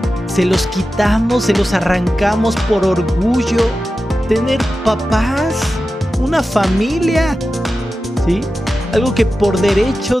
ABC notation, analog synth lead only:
X:1
M:4/4
L:1/16
Q:1/4=118
K:Bb
V:1 name="Analog synth lead"
F z G z A2 z F2 z F2 z D2 z | B z c z d2 z B2 z B2 z G2 z | c z d z e2 z d2 z c2 z A2 z | c z d z e2 z c2 z c2 z A2 z |
B z c z d2 z B2 z B2 z G2 z |]